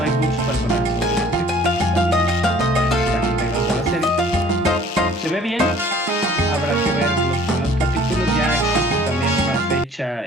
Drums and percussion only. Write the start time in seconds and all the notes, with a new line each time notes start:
0.06 high conga, short guiro, maracas
0.22 high conga, low agogo, long guiro, claves, maracas
0.38 high conga, maracas
0.53 high conga, low agogo, short guiro, maracas
0.69 high conga, low agogo, short guiro, maracas
0.85 high conga, low agogo, long guiro, claves, maracas
1.01 high conga, maracas
1.17 high conga, low agogo, short guiro, maracas
1.32 high conga, low conga, low agogo, short guiro, claves, maracas
1.48 high conga, long guiro, maracas
1.64 high conga, low agogo, maracas
1.80 high conga, low agogo, short guiro, claves, maracas
1.95 high conga, short guiro, maracas
2.11 low agogo, long guiro, maracas
2.28 high conga, low agogo, claves, maracas
2.43 high conga, low agogo, short guiro, maracas
2.59 high conga, short guiro, maracas
2.75 high conga, low agogo, long guiro, claves, maracas
2.91 high conga, maracas
3.07 high conga, low timbale, low agogo, short guiro, maracas
3.22 high conga, low agogo, short guiro, maracas
3.38 high conga, low agogo, long guiro, claves, maracas
3.54 high conga, maracas
3.70 high conga, low agogo, short guiro, maracas
3.86 high conga, low conga, low agogo, short guiro, claves, maracas
4.01 high conga, long guiro, maracas
4.17 high conga, low agogo, maracas
4.33 high conga, low timbale, low agogo, short guiro, claves, maracas
4.49 high conga, short guiro, maracas
4.65 high conga, high timbale, long guiro, claves, maracas
4.96 high conga, high timbale, long guiro, claves, maracas
5.59 high conga, high timbale, long guiro, claves, maracas
5.91 high conga, low agogo, claves, maracas
6.07 high conga, maracas
6.22 high conga, low agogo, short guiro, maracas
6.38 high conga, low conga, low agogo, short guiro, claves, maracas
6.54 high conga, long guiro, maracas
6.70 high conga, low agogo
6.86 high conga, low timbale, low agogo, short guiro, claves, maracas
7.01 high conga, short guiro, maracas
7.17 high conga, low agogo, long guiro, maracas
7.33 high conga, low agogo, claves, maracas
7.49 high conga, low agogo, short guiro, maracas
7.65 high conga, short guiro, maracas
7.80 high conga, low agogo, long guiro, claves, maracas
7.96 high conga, maracas
8.12 high conga, low timbale, low agogo, short guiro, maracas
8.28 high conga, low agogo, short guiro, maracas
8.43 high conga, low agogo, long guiro, claves, maracas
8.59 high conga, maracas
8.75 high conga, low agogo, short guiro, maracas
8.91 high conga, low conga, low agogo, short guiro, claves, maracas
9.06 high conga, long guiro, maracas
9.23 high conga, low agogo, maracas
9.38 high conga, low agogo, short guiro, claves, maracas
9.54 high conga, short guiro, maracas
9.70 high conga, low agogo, long guiro, maracas